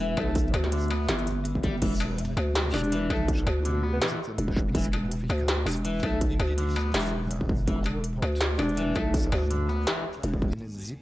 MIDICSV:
0, 0, Header, 1, 7, 480
1, 0, Start_track
1, 0, Key_signature, 1, "minor"
1, 0, Tempo, 365854
1, 468, Time_signature, 4, 2, 24, 8
1, 13819, End_track
2, 0, Start_track
2, 0, Title_t, "Synth texture"
2, 0, Program_c, 0, 99
2, 0, Note_on_c, 0, 59, 86
2, 0, Note_on_c, 0, 76, 85
2, 2397, Note_off_c, 0, 59, 0
2, 2418, Note_off_c, 0, 76, 0
2, 13819, End_track
3, 0, Start_track
3, 0, Title_t, "Alto saxophone"
3, 0, Program_c, 1, 65
3, 3582, Note_on_c, 1, 62, 94
3, 4065, Note_off_c, 1, 62, 0
3, 5154, Note_on_c, 1, 59, 90
3, 5227, Note_off_c, 1, 59, 0
3, 5262, Note_on_c, 1, 59, 79
3, 5348, Note_off_c, 1, 59, 0
3, 11264, Note_on_c, 1, 62, 94
3, 11746, Note_off_c, 1, 62, 0
3, 13819, End_track
4, 0, Start_track
4, 0, Title_t, "Clean electric guitar"
4, 0, Program_c, 2, 27
4, 0, Note_on_c, 2, 52, 102
4, 207, Note_off_c, 2, 52, 0
4, 228, Note_on_c, 2, 57, 78
4, 457, Note_off_c, 2, 57, 0
4, 949, Note_on_c, 2, 50, 81
4, 1167, Note_off_c, 2, 50, 0
4, 1188, Note_on_c, 2, 59, 79
4, 1417, Note_off_c, 2, 59, 0
4, 1431, Note_on_c, 2, 52, 79
4, 1659, Note_off_c, 2, 52, 0
4, 2149, Note_on_c, 2, 55, 106
4, 2294, Note_off_c, 2, 55, 0
4, 2386, Note_on_c, 2, 52, 81
4, 2532, Note_off_c, 2, 52, 0
4, 3831, Note_on_c, 2, 52, 105
4, 4048, Note_off_c, 2, 52, 0
4, 4070, Note_on_c, 2, 57, 81
4, 4298, Note_off_c, 2, 57, 0
4, 4790, Note_on_c, 2, 50, 81
4, 5007, Note_off_c, 2, 50, 0
4, 5028, Note_on_c, 2, 59, 78
4, 5257, Note_off_c, 2, 59, 0
4, 5268, Note_on_c, 2, 52, 85
4, 5497, Note_off_c, 2, 52, 0
4, 6227, Note_on_c, 2, 52, 80
4, 6373, Note_off_c, 2, 52, 0
4, 7675, Note_on_c, 2, 52, 103
4, 7890, Note_off_c, 2, 52, 0
4, 7915, Note_on_c, 2, 57, 80
4, 8141, Note_off_c, 2, 57, 0
4, 8630, Note_on_c, 2, 50, 80
4, 8847, Note_off_c, 2, 50, 0
4, 8871, Note_on_c, 2, 59, 79
4, 9099, Note_off_c, 2, 59, 0
4, 9111, Note_on_c, 2, 52, 80
4, 9339, Note_off_c, 2, 52, 0
4, 10069, Note_on_c, 2, 52, 84
4, 10214, Note_off_c, 2, 52, 0
4, 11510, Note_on_c, 2, 52, 103
4, 11727, Note_off_c, 2, 52, 0
4, 11752, Note_on_c, 2, 57, 78
4, 11979, Note_off_c, 2, 57, 0
4, 12472, Note_on_c, 2, 50, 80
4, 12688, Note_off_c, 2, 50, 0
4, 12711, Note_on_c, 2, 59, 81
4, 12939, Note_off_c, 2, 59, 0
4, 12951, Note_on_c, 2, 52, 83
4, 13179, Note_off_c, 2, 52, 0
4, 13819, End_track
5, 0, Start_track
5, 0, Title_t, "808-style bass"
5, 0, Program_c, 3, 38
5, 0, Note_on_c, 3, 28, 98
5, 209, Note_off_c, 3, 28, 0
5, 228, Note_on_c, 3, 35, 99
5, 691, Note_off_c, 3, 35, 0
5, 704, Note_on_c, 3, 38, 94
5, 1408, Note_off_c, 3, 38, 0
5, 1426, Note_on_c, 3, 31, 103
5, 2370, Note_off_c, 3, 31, 0
5, 2388, Note_on_c, 3, 28, 98
5, 3091, Note_off_c, 3, 28, 0
5, 3106, Note_on_c, 3, 38, 99
5, 3570, Note_off_c, 3, 38, 0
5, 3591, Note_on_c, 3, 28, 102
5, 4052, Note_off_c, 3, 28, 0
5, 4068, Note_on_c, 3, 35, 100
5, 4531, Note_off_c, 3, 35, 0
5, 4548, Note_on_c, 3, 38, 96
5, 5250, Note_off_c, 3, 38, 0
5, 5750, Note_on_c, 3, 28, 96
5, 6212, Note_off_c, 3, 28, 0
5, 6230, Note_on_c, 3, 28, 99
5, 6932, Note_off_c, 3, 28, 0
5, 6948, Note_on_c, 3, 38, 100
5, 7411, Note_off_c, 3, 38, 0
5, 7423, Note_on_c, 3, 28, 101
5, 7888, Note_off_c, 3, 28, 0
5, 7912, Note_on_c, 3, 35, 100
5, 8372, Note_off_c, 3, 35, 0
5, 8390, Note_on_c, 3, 38, 98
5, 9092, Note_off_c, 3, 38, 0
5, 9105, Note_on_c, 3, 28, 104
5, 10049, Note_off_c, 3, 28, 0
5, 10070, Note_on_c, 3, 28, 98
5, 10772, Note_off_c, 3, 28, 0
5, 10789, Note_on_c, 3, 38, 99
5, 11251, Note_off_c, 3, 38, 0
5, 11270, Note_on_c, 3, 28, 97
5, 11732, Note_off_c, 3, 28, 0
5, 11753, Note_on_c, 3, 35, 99
5, 12213, Note_off_c, 3, 35, 0
5, 12232, Note_on_c, 3, 38, 100
5, 12933, Note_off_c, 3, 38, 0
5, 13431, Note_on_c, 3, 28, 97
5, 13819, Note_off_c, 3, 28, 0
5, 13819, End_track
6, 0, Start_track
6, 0, Title_t, "Struck metal"
6, 224, Note_on_c, 9, 77, 55
6, 355, Note_off_c, 9, 77, 0
6, 705, Note_on_c, 9, 77, 84
6, 837, Note_off_c, 9, 77, 0
6, 1187, Note_on_c, 9, 77, 64
6, 1319, Note_off_c, 9, 77, 0
6, 2626, Note_on_c, 9, 77, 83
6, 2757, Note_off_c, 9, 77, 0
6, 3109, Note_on_c, 9, 77, 64
6, 3241, Note_off_c, 9, 77, 0
6, 3591, Note_on_c, 9, 77, 67
6, 3722, Note_off_c, 9, 77, 0
6, 4070, Note_on_c, 9, 77, 55
6, 4201, Note_off_c, 9, 77, 0
6, 4549, Note_on_c, 9, 77, 78
6, 4680, Note_off_c, 9, 77, 0
6, 6471, Note_on_c, 9, 77, 77
6, 6602, Note_off_c, 9, 77, 0
6, 6951, Note_on_c, 9, 77, 58
6, 7083, Note_off_c, 9, 77, 0
6, 7432, Note_on_c, 9, 77, 62
6, 7563, Note_off_c, 9, 77, 0
6, 7911, Note_on_c, 9, 77, 53
6, 8042, Note_off_c, 9, 77, 0
6, 8392, Note_on_c, 9, 77, 78
6, 8523, Note_off_c, 9, 77, 0
6, 8870, Note_on_c, 9, 77, 61
6, 9002, Note_off_c, 9, 77, 0
6, 10309, Note_on_c, 9, 77, 77
6, 10440, Note_off_c, 9, 77, 0
6, 10790, Note_on_c, 9, 77, 59
6, 10921, Note_off_c, 9, 77, 0
6, 11268, Note_on_c, 9, 77, 62
6, 11399, Note_off_c, 9, 77, 0
6, 11751, Note_on_c, 9, 77, 52
6, 11882, Note_off_c, 9, 77, 0
6, 12229, Note_on_c, 9, 77, 81
6, 12360, Note_off_c, 9, 77, 0
6, 13819, End_track
7, 0, Start_track
7, 0, Title_t, "Drums"
7, 228, Note_on_c, 9, 36, 61
7, 359, Note_off_c, 9, 36, 0
7, 463, Note_on_c, 9, 42, 85
7, 468, Note_on_c, 9, 36, 117
7, 594, Note_off_c, 9, 42, 0
7, 599, Note_off_c, 9, 36, 0
7, 705, Note_on_c, 9, 82, 70
7, 837, Note_off_c, 9, 82, 0
7, 837, Note_on_c, 9, 38, 36
7, 946, Note_on_c, 9, 42, 69
7, 968, Note_off_c, 9, 38, 0
7, 1077, Note_off_c, 9, 42, 0
7, 1424, Note_on_c, 9, 38, 111
7, 1424, Note_on_c, 9, 42, 81
7, 1556, Note_off_c, 9, 38, 0
7, 1556, Note_off_c, 9, 42, 0
7, 1556, Note_on_c, 9, 82, 72
7, 1667, Note_off_c, 9, 82, 0
7, 1667, Note_on_c, 9, 42, 40
7, 1667, Note_on_c, 9, 82, 70
7, 1798, Note_off_c, 9, 42, 0
7, 1798, Note_off_c, 9, 82, 0
7, 1904, Note_on_c, 9, 42, 68
7, 2036, Note_off_c, 9, 42, 0
7, 2038, Note_on_c, 9, 36, 62
7, 2144, Note_on_c, 9, 42, 39
7, 2149, Note_off_c, 9, 36, 0
7, 2149, Note_on_c, 9, 36, 104
7, 2276, Note_off_c, 9, 42, 0
7, 2280, Note_off_c, 9, 36, 0
7, 2386, Note_on_c, 9, 42, 84
7, 2386, Note_on_c, 9, 49, 113
7, 2389, Note_on_c, 9, 36, 122
7, 2517, Note_off_c, 9, 42, 0
7, 2517, Note_off_c, 9, 49, 0
7, 2521, Note_off_c, 9, 36, 0
7, 2866, Note_on_c, 9, 42, 71
7, 2997, Note_off_c, 9, 42, 0
7, 3351, Note_on_c, 9, 38, 123
7, 3351, Note_on_c, 9, 42, 80
7, 3482, Note_off_c, 9, 38, 0
7, 3482, Note_off_c, 9, 42, 0
7, 3721, Note_on_c, 9, 82, 68
7, 3833, Note_on_c, 9, 42, 71
7, 3853, Note_off_c, 9, 82, 0
7, 3964, Note_off_c, 9, 42, 0
7, 4068, Note_on_c, 9, 36, 65
7, 4200, Note_off_c, 9, 36, 0
7, 4308, Note_on_c, 9, 36, 127
7, 4310, Note_on_c, 9, 42, 87
7, 4440, Note_off_c, 9, 36, 0
7, 4441, Note_off_c, 9, 42, 0
7, 4791, Note_on_c, 9, 42, 71
7, 4922, Note_off_c, 9, 42, 0
7, 5269, Note_on_c, 9, 38, 121
7, 5269, Note_on_c, 9, 42, 82
7, 5269, Note_on_c, 9, 82, 35
7, 5400, Note_off_c, 9, 38, 0
7, 5400, Note_off_c, 9, 42, 0
7, 5400, Note_off_c, 9, 82, 0
7, 5751, Note_on_c, 9, 42, 69
7, 5879, Note_on_c, 9, 36, 65
7, 5882, Note_off_c, 9, 42, 0
7, 5990, Note_off_c, 9, 36, 0
7, 5990, Note_on_c, 9, 36, 115
7, 6121, Note_off_c, 9, 36, 0
7, 6229, Note_on_c, 9, 36, 127
7, 6230, Note_on_c, 9, 42, 83
7, 6360, Note_off_c, 9, 36, 0
7, 6361, Note_off_c, 9, 42, 0
7, 6711, Note_on_c, 9, 42, 71
7, 6842, Note_off_c, 9, 42, 0
7, 7193, Note_on_c, 9, 38, 127
7, 7193, Note_on_c, 9, 42, 82
7, 7324, Note_off_c, 9, 38, 0
7, 7324, Note_off_c, 9, 42, 0
7, 7562, Note_on_c, 9, 82, 67
7, 7672, Note_on_c, 9, 42, 68
7, 7693, Note_off_c, 9, 82, 0
7, 7803, Note_off_c, 9, 42, 0
7, 7912, Note_on_c, 9, 36, 65
7, 8043, Note_off_c, 9, 36, 0
7, 8151, Note_on_c, 9, 42, 84
7, 8152, Note_on_c, 9, 36, 124
7, 8282, Note_off_c, 9, 42, 0
7, 8284, Note_off_c, 9, 36, 0
7, 8631, Note_on_c, 9, 42, 68
7, 8762, Note_off_c, 9, 42, 0
7, 9108, Note_on_c, 9, 38, 124
7, 9108, Note_on_c, 9, 42, 77
7, 9108, Note_on_c, 9, 82, 36
7, 9239, Note_off_c, 9, 38, 0
7, 9239, Note_off_c, 9, 42, 0
7, 9239, Note_off_c, 9, 82, 0
7, 9587, Note_on_c, 9, 42, 66
7, 9718, Note_off_c, 9, 42, 0
7, 9721, Note_on_c, 9, 36, 65
7, 9831, Note_off_c, 9, 36, 0
7, 9831, Note_on_c, 9, 36, 114
7, 9962, Note_off_c, 9, 36, 0
7, 10070, Note_on_c, 9, 42, 79
7, 10071, Note_on_c, 9, 36, 122
7, 10201, Note_off_c, 9, 42, 0
7, 10202, Note_off_c, 9, 36, 0
7, 10547, Note_on_c, 9, 42, 66
7, 10678, Note_off_c, 9, 42, 0
7, 11029, Note_on_c, 9, 38, 119
7, 11029, Note_on_c, 9, 42, 77
7, 11160, Note_off_c, 9, 38, 0
7, 11160, Note_off_c, 9, 42, 0
7, 11399, Note_on_c, 9, 82, 70
7, 11510, Note_on_c, 9, 42, 65
7, 11531, Note_off_c, 9, 82, 0
7, 11641, Note_off_c, 9, 42, 0
7, 11752, Note_on_c, 9, 36, 64
7, 11883, Note_off_c, 9, 36, 0
7, 11992, Note_on_c, 9, 36, 120
7, 11992, Note_on_c, 9, 42, 77
7, 12123, Note_off_c, 9, 36, 0
7, 12123, Note_off_c, 9, 42, 0
7, 12472, Note_on_c, 9, 42, 66
7, 12603, Note_off_c, 9, 42, 0
7, 12949, Note_on_c, 9, 38, 117
7, 12949, Note_on_c, 9, 42, 76
7, 12949, Note_on_c, 9, 82, 39
7, 13080, Note_off_c, 9, 38, 0
7, 13080, Note_off_c, 9, 42, 0
7, 13080, Note_off_c, 9, 82, 0
7, 13428, Note_on_c, 9, 42, 64
7, 13559, Note_off_c, 9, 42, 0
7, 13561, Note_on_c, 9, 36, 62
7, 13672, Note_off_c, 9, 36, 0
7, 13672, Note_on_c, 9, 36, 107
7, 13803, Note_off_c, 9, 36, 0
7, 13819, End_track
0, 0, End_of_file